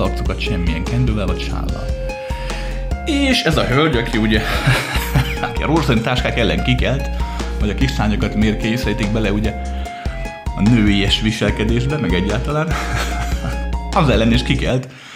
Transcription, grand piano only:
\new Staff \with { instrumentName = "Grand piano" } { \time 4/4 \key f \minor \tempo 4 = 147 <des bes f'>2. <des bes f'>4 | r1 | r1 | r1 |
r1 | <c aes f'>1~ | <c aes f'>1 | <des bes f'>1~ |
<des bes f'>2. <des bes f'>4 | }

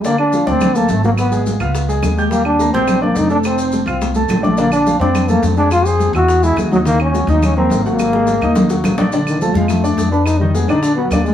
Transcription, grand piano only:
\new Staff \with { instrumentName = "Grand piano" } { \time 4/4 \key f \mixolydian \tempo 4 = 211 <d d' d''>4 <f f' f''>8 <d' d'' d'''>4 <a a' a''>4 <ges ges' ges''>8~ | <ges ges' ges''>8 <aes aes' aes''>4 <f' f'' f'''>4 <aes aes' aes''>4 <g' g'' g'''>8 | <g g' g''>4 <bes bes' bes''>8 <g' g'' g'''>4 <d' d'' d'''>4 <a a' a''>8~ | <a a' a''>8 <c' c'' c'''>4 <f' f'' f'''>4 <a a' a''>4 <d' d'' d'''>8 |
<d d' d''>4 <f f' f''>8 <d' d'' d'''>4 <a a' a''>4 <aes aes' aes''>8~ | <aes aes' aes''>8 <c' c'' c'''>4 <e' e'' e'''>4 <gis gis' gis''>4 <ees' ees'' ees'''>8 | <ees ees' ees''>4 <ges ges' ges''>8 <ees' ees'' ees'''>4 <bes bes' bes''>4 <ges ges' ges''>8~ | <ges ges' ges''>8 <aes aes' aes''>4 <ees' ees'' ees'''>4 <ges ges' ges''>4 <d' d'' d'''>8 |
<d d' d''>4 <a a' a''>8 <f f' f''>4 <d' d'' d'''>4 <ces' ces'' ces'''>8~ | <ces' ces'' ces'''>8 <ees ees' ees''>8 <aes aes' aes''>8 <d d' d''>4 <fis fis' fis''>8 <d' d'' d'''>4 | }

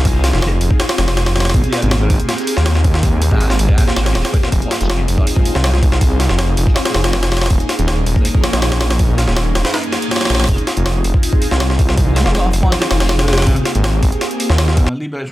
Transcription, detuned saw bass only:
\new Staff \with { instrumentName = "Detuned saw bass" } { \clef bass \time 4/4 \key f \minor \tempo 4 = 161 c,8. f,,8. f,,16 r8. f,,4. | aes,,16 r8 aes,,8. aes,,16 r4 ees,4~ ees,16~ | ees,8. aes,,8. aes,,16 r8. aes,,8 ees,,16 r8. | f,,16 r8 f,,8. f,,16 r4 c,4~ c,16~ |
c,8. f,,8. f,,16 r8. f,,4. | ees,,16 r8 ees,,8. ees,,16 r4 bes,,4~ bes,,16~ | bes,,8. ees,,8. ees,,16 r4. r16 bes,,8 | f,,16 r8 f,,8. f,,16 r4 c,4~ c,16~ |
c,8. f,,8. f,,16 r8. f,,4. | aes,,16 r8 aes,,8. aes,,16 r4 ees,4~ ees,16 | }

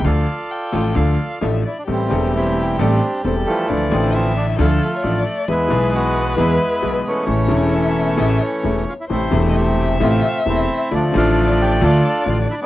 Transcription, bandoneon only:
<<
  \new Staff \with { instrumentName = "Bandoneon" } { \time 4/4 \key d \minor \tempo 4 = 133 d''2. r8 e'16 d'16 | c'4 e'4 d'4 c'8 a8~ | a8 c'8 c'8 d'8 f'4. r8 | e'4 fis'4 e'4. cis'8~ |
cis'2.~ cis'8 f'16 e'16 | e'4 g'8 g'8 f'4 e'4 | d'8 f'4 g'8 a'4 f'8 e'16 d'16 | }
  \new Staff \with { instrumentName = "Bandoneon" } { \time 4/4 \key d \minor <f' a'>2. r4 | <e g>4 <g c'>4 g4. <e f>8~ | <e f>4. r8 a2 | <gis b>4 b4 <gis b>4. <e a>8~ |
<e a>2.~ <e a>8 r8 | <a c'>2 <a c'>4 <a c'>4 | <f a>8 <a d'>4. <d' f'>4.~ <d' f'>16 <gis b>16 | }
>>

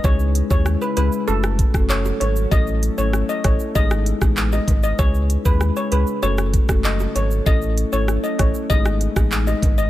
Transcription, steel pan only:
\new Staff \with { instrumentName = "Steel pan" } { \time 4/4 \key gis \phrygian \tempo 4 = 97 cis''8 r16 cis''16 r16 b'16 b'16 r16 a'8. r16 cis''16 r16 cis''16 r16 | dis''8 r16 cis''16 r16 dis''16 cis''16 r16 dis''8. r8 dis''16 r16 dis''16 | cis''8 r16 b'16 r16 cis''16 b'16 r16 cis''8. r16 dis''16 r16 cis''16 r16 | dis''8 r16 cis''16 r16 dis''16 cis''16 r16 dis''8. r8 dis''16 r16 dis''16 | }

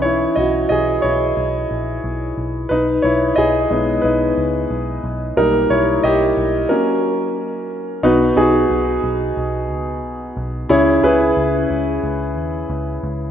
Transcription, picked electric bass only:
\new Staff \with { instrumentName = "Picked electric bass" } { \clef bass \time 4/4 \key b \major \tempo 4 = 90 b,,8 b,,8 b,,8 b,,8 b,,8 ais,,8 b,,8 b,,8 | b,,8 b,,8 b,,8 b,,8 b,,8 cis,8 b,,8 b,,8 | b,,8 b,,8 b,,8 b,,8 r2 | b,,8 b,,8 b,,8 b,,8 b,,8 cis,8 b,,8 b,,8 |
cis,8 cis,8 cis,8 cis,8 cis,8 dis,8 cis,8 cis,8 | }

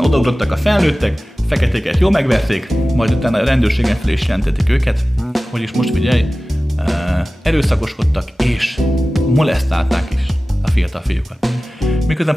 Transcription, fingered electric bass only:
\new Staff \with { instrumentName = "Fingered electric bass" } { \clef bass \time 4/4 \key d \major \tempo 4 = 79 d,16 r16 d,8 r16 d,16 r16 a,,16 fis,16 r16 d,16 r16 a,,16 r16 c,16 r16 | c,16 r16 c,8 r16 c,16 r16 g,,16 b,,8. b,16 r8. e,16 | d,16 r16 d,8 r16 d,16 r16 a,,16 fis,16 r16 d,16 r16 a,,16 r16 c,16 r16 | c,16 r16 c,8 r16 c,16 r16 g,,16 b,,16 r16 b,,16 r16 b,16 r16 a,,16 r16 | }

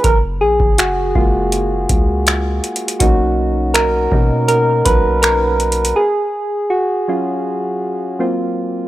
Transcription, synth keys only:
\new Staff \with { instrumentName = "Synth keys" } { \time 4/4 \key fis \major \tempo 4 = 81 << { ais'8 gis'8 fis'8 eis'2 r8 | fis'4 ais'4 ais'8 b'8 ais'4 | gis'4 fis'2 r4 | } \\ { r4. <gis ais eis'>8 r2 | <ais cis' dis'>8 r4 <ais cis' dis'>8 r2 | r4. <fis cis' eis'>4. <fis ais bis eis'>4 | } >> }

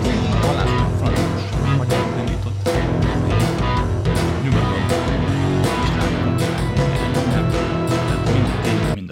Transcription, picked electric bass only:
\new Staff \with { instrumentName = "Picked electric bass" } { \clef bass \time 4/4 \key e \major \tempo 4 = 161 e,,16 e,,8 a,,16 e,,8 b,,8 e,,8 r16 e,,16 e,,8 r8 | e,,16 cis,16 r8 b,,16 e,,8 r4. e,,16 e,,8 | e,,16 e,,8 a,,16 e,,8 b,,8 e,,8 r16 e,,16 e,,8 r8 | a,,16 b,,16 e,,4 fis,,16 e,,16 fis,,4 b,,8 e,,16 e,16 |
e,,8 e,,8 e,,4 cis,8 e,,8 e,,8 e,,8 | e,,8 e,,8 e,,8 e,,8 gis,,8 b,,8 a,,8 dis,8 | }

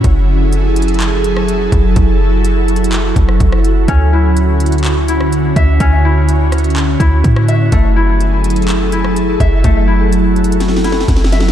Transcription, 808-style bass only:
\new Staff \with { instrumentName = "808-style bass" } { \clef bass \time 4/4 \key fis \minor \tempo 4 = 125 fis,,2.~ fis,,8 fis,,8 | fis,,2~ fis,,8 fis,,8 fis,,4 | d,2.~ d,8 d,8 | d,2~ d,8 d,8 a,4 |
fis,,2.~ fis,,8 fis,,8 | fis,,2. fis,,4 | }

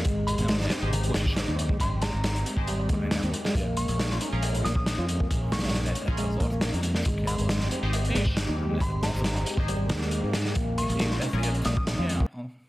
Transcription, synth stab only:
\new Staff \with { instrumentName = "Synth stab" } { \time 4/4 \key aes \major \tempo 4 = 137 r4. r16 <ees' g' aes' c''>16 r2 | r4. r16 <ees' g' aes' c''>16 r2 | r4. r16 <des' f' aes' bes'>16 r2 | r4. r16 <des' f' aes' bes'>16 r2 |
r4. r16 <ees' g' aes' c''>16 r2 | r4. r16 <ees' g' aes' c''>16 r2 | r4. r16 <des' f' aes' bes'>16 r2 | }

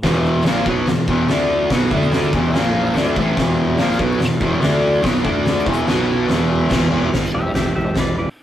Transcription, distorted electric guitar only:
\new Staff \with { instrumentName = "Distorted electric guitar" } { \clef bass \time 4/4 \key e \minor \tempo 4 = 144 <e, b, e>4 <ais, f ais>8 <b, fis b>8 <e, b,>8 <e, b, e>8 <d a d'>4 | <b, fis b>8 <d a d'>4 <e, b, e>8 <ais, eis ais>4 <d a d'>8 <a, e a>8 | <e, b, e>4 <ais, f ais>8 <b, fis b>8 <e, b,>8 <e, b, e>8 <d a d'>4 | <b, fis b>8 <d a d'>4 <e, b, e>8 <b, fis b>4 <e, b, e>4 |
<e, b, e>8 <e, b, e>8 r2. | }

